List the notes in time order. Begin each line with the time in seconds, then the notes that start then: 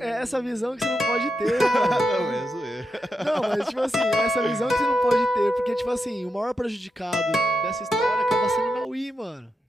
Already playing: E3 E4 F#4
0.82 E5
1.00 C#5
1.60 B4
1.99 A4
3.94 E5
4.13 C#5
4.70 B4
5.11 B4
7.13 E5
7.34 C#5
7.92 B4
8.31 A4